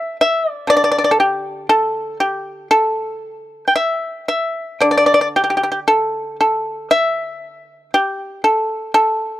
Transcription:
Already playing: E5
0.21 E5
0.50 D5
0.67 D3 D5
0.77 D5
0.84 D5
0.92 D5
0.98 D5
1.04 D5
1.11 A4
1.20 G4
1.69 A4
2.20 G4
2.71 A4
3.68 G5
3.76 E5
4.28 E5
4.80 D3 D5
4.91 D5
4.97 D5
5.06 D5
5.14 D5
5.21 D5
5.36 G4
5.44 G4
5.50 G4
5.57 G4
5.63 G4
5.72 G4
5.88 A4
6.41 A4
6.91 E5
7.94 G4
8.44 A4
8.94 A4

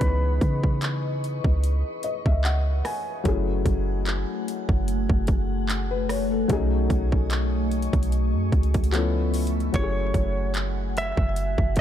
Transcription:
Already playing: E3 B3 C#4 D#4 G#4 B4 D#5 C#6, downlifter
0.01 C#2, kick, closed hi-hat
0.41 C#3, kick, closed hi-hat
0.63 kick
0.82 clap, closed hi-hat
1.24 closed hi-hat
1.44 C#2, kick
1.64 closed hi-hat
2.03 D#5, closed hi-hat
2.26 C#2 E5, kick
2.44 F#5, clap, closed hi-hat
2.85 G#5, cross-stick, open hi-hat
3.24 F#1 F#3 A3 C#4 E4 F#5 G#5, kick, closed hi-hat
3.28 G#4
3.65 F#1, kick, closed hi-hat
4.06 clap, closed hi-hat
4.48 closed hi-hat
4.69 F#1, kick
4.88 closed hi-hat
5.10 F#1, kick
5.27 kick, closed hi-hat
5.69 clap, closed hi-hat
5.91 B4
6.09 C#5, cross-stick, open hi-hat
6.32 A4
6.48 B1 F#3 A3 C#4 D#4 D#5 G#5 C#6, kick, closed hi-hat
6.53 G#4
6.90 B1, kick, closed hi-hat
7.12 kick
7.30 clap, closed hi-hat
7.71 closed hi-hat
7.82 closed hi-hat
7.93 B1, kick, closed hi-hat
8.03 closed hi-hat
8.12 closed hi-hat
8.34 F#2
8.52 C#2, kick, closed hi-hat
8.63 closed hi-hat
8.74 kick, closed hi-hat
8.84 closed hi-hat
8.92 F3 B3 C#4 E4 A4 E5 B5 C#6, clap, closed hi-hat
9.34 closed hi-hat, open hi-hat
9.47 closed hi-hat
9.60 closed hi-hat
9.72 F#1 F#3 A3 C#4 E4 C#5 F#5 G#5, kick, closed hi-hat
9.77 G4
9.84 G#4
10.14 F#1, kick, closed hi-hat
10.54 clap, closed hi-hat
10.97 E5, closed hi-hat
11.17 F#1, kick
11.36 closed hi-hat
11.58 F#1, kick
11.76 kick, closed hi-hat

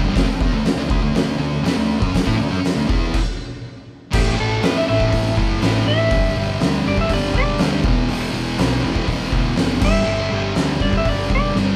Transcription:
0.02 G1 G2 D3
0.14 D2 D3 A3, kick, snare, open hi-hat
0.28 muted picked electric bass stroke, muted distorted electric guitar stroke
0.40 E2 E3 B3, kick
0.53 D2 D3 A3
0.64 muted picked electric bass stroke, muted distorted electric guitar stroke, snare, open hi-hat
0.76 D2 D3 A3
0.89 D2 D3 A3, kick
1.02 D2 D3 A3
1.14 D2 D3 A3, snare, open hi-hat
1.38 D2 D3 A3
1.63 E2 E3 B3, snare, open hi-hat
1.75 D2 D3 A3
1.99 F#2 F#3 C#4, kick
2.13 muted distorted electric guitar stroke, muted picked electric bass stroke, kick, snare, open hi-hat
2.25 A2 A3 E4, kick
2.37 D2 D3 A3
2.49 F#2 F#3 C#4
2.62 muted distorted electric guitar stroke, muted picked electric bass stroke, open hi-hat
2.66 snare
2.74 D2 D3 A3
2.87 E2 E3 B3 E4, kick
3.14 kick, crash
4.12 A1 A2 E3 A3 G4, kick, crash
4.37 A1 A2 E3 A3 A4
4.62 E2 A2 E3 A3 B4, snare, open hi-hat
4.78 E5
4.88 A1 A2 E3 A3 E5
5.00 kick
5.11 A1 A2 E3 A3, kick, open hi-hat
5.36 F#1 A2 E3 A3, kick
5.61 A1 A2 E3 A3, snare, open hi-hat
5.86 A1 A2 E3 A3 E5
6.11 G1 G2 D3 G3, kick, open hi-hat
6.36 G1 G2 D3 G3
6.60 D2 G2 D3 G3, snare, open hi-hat
6.85 G1 G2 D3 G3 D5
6.97 E5, kick
7.09 G1 G2 D3 G3, kick, open hi-hat
7.14 D5
7.33 E1 G2 D3 G3, kick
7.38 D5
7.58 D2 G2 D3 G3, snare, open hi-hat
7.84 E1 E2 B2 E3, kick
8.08 E1 E2 B2 E3, open hi-hat
8.34 E1 E2 B2 E3
8.58 B1 E2 B2 E3, snare, open hi-hat
8.82 E1 E2 B2 E3
8.96 kick
9.06 E1 E2 B2 E3, kick, open hi-hat
9.31 D2 E2 B2 E3, kick
9.56 F#1 E2 B2 E3, snare, open hi-hat
9.81 G1 G2 D3 G3 E5, kick, crash
10.04 G1 G2 D3 G3
10.30 G1 G2 D3 G3
10.54 D2 G2 D3 G3, snare, open hi-hat
10.80 G1 G2 D3 G3 D5, kick
10.93 kick
10.97 E5
11.04 G1 G2 D3 G3, kick, open hi-hat
11.09 D5
11.28 E1 G2 D3 G3, kick
11.35 D5
11.54 G1 G2 D3 G3, snare

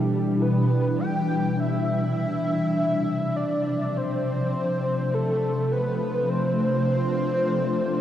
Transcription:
Already playing: B2 E3 G3 D4 E4 G4
0.41 B4
0.99 G5
1.59 C3 E5
2.75 F3
3.36 D5
3.97 C5
4.40 A3
5.14 A4
5.21 F4
5.72 B4
5.82 D4
6.29 C5

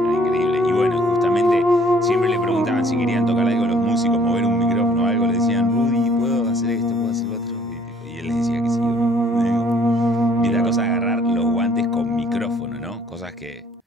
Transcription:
Already playing: A#2 F4
0.13 F#4
0.91 F4
2.11 F#4
2.34 F4
2.51 D#4
2.67 C4
2.85 B3
3.09 A#3
8.19 A#2 A#3

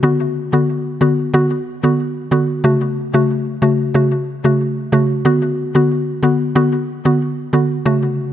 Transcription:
0.03 D3 B3 F#4
0.53 D3 B3 F#4
1.01 D3 B3 F#4
1.34 D3 B3 F#4
1.83 D3 B3 F#4
2.31 D3 B3 F#4
2.64 C#3 A3 F#4
3.14 C#3 A3 F#4
3.62 C#3 A3 F#4
3.94 C#3 A3 F#4
4.44 C#3 A3 F#4
4.92 C#3 A3 F#4
5.25 D3 B3 F#4
5.75 D3 B3 F#4
6.23 D3 B3 F#4
6.55 D3 B3 F#4
7.05 D3 B3 F#4
7.53 D3 B3 F#4
7.86 C#3 A3 F#4

